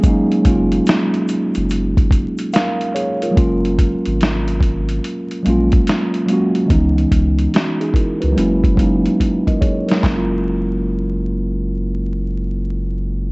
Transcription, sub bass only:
X:1
M:4/4
L:1/16
Q:"Swing 16ths" 1/4=72
K:F#
V:1 name="Sub bass" clef=bass
z2 F,,,2 z3 F,,,4 z4 z | F,,,3 G,,,4- G,,, z2 A,,,2 z4 | C,,2 C,,2 z3 C,, F,,,4 z4 | F,,,16 |]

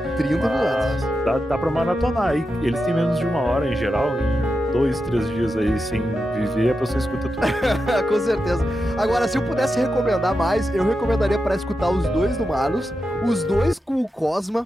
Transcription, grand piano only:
X:1
M:7/8
L:1/8
Q:1/4=123
K:Db
V:1 name="Grand piano"
D2 A D A D A | B,2 G B, G B, G | D2 A D A D A | B,2 G B, G B, G |
D2 A D A D A | B,2 G B, G B, G | D2 A D A D A | C2 A C A C A |]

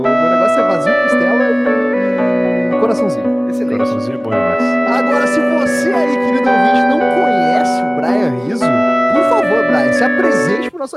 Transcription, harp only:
X:1
M:4/4
L:1/8
Q:1/4=112
K:Bm
V:1 name="Harp"
B,, F [DFc]2 B,2 [DFc]2 | B,, F [DFc] c B,2 [DFc]2 | E,, B, [G,B,B] B F,2 [G,B,B]2 | E,, B, [G,B,B] B F,2 [G,B,B]2 |
B,, F [DFc]2 B,2 [DFc]2 |]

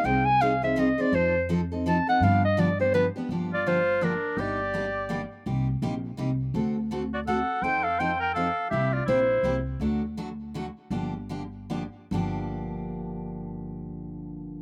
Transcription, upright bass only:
X:1
M:3/4
L:1/8
Q:"Swing" 1/4=166
K:Gphr
V:1 name="Upright bass" clef=bass
C,,6 | F,,6 | G,,6 | [K:Gm] G,,,6 |
G,,,6 | C,,2 B,,,2 C,,2 | D,,6 | F,,6 |
C,,2 B,,,2 C,,2 | D,,6 | G,,,6 | G,,,6- |
G,,,6 |]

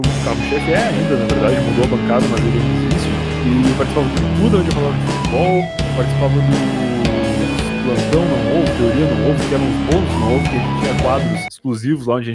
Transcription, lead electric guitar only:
X:1
M:4/4
L:1/16
Q:1/4=84
K:C#m
V:1 name="Lead electric guitar"
z2 g f e c4 B G2 G4- | G4 z8 b g f e- | e6- e c2 B3 c4- | c4 z4 b f g b f c e f |]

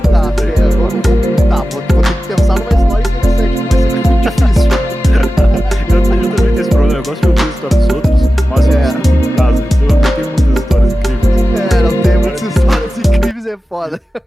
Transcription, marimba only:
X:1
M:4/4
L:1/16
Q:"Swing 16ths" 1/4=90
K:Gm
V:1 name="Marimba"
d z2 c z2 B c d z2 c z2 d z | f z2 d z2 c z f z2 d c3 z | d z2 c z2 B c d z2 c z2 d z | e z2 d z2 c z e z2 d c3 z |
d z2 c z2 B c d z2 c z2 d z |]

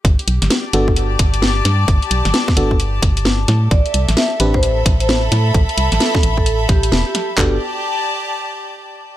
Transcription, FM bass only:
X:1
M:4/4
L:1/16
Q:"Swing 16ths" 1/4=131
K:G
V:1 name="FM bass" clef=bass
G,,, z B,,, G,,, z2 G,,,4 G,,,4 G,,2 | G,,, z B,,, G,,, z2 G,,,4 G,,,4 A,,2 | A,,, z C,, A,,, z2 A,,,4 A,,,4 A,,2 | A,,, z C,, A,,, z2 A,,,4 A,,,2 E,,, z3 |
G,,,2 z12 z2 |]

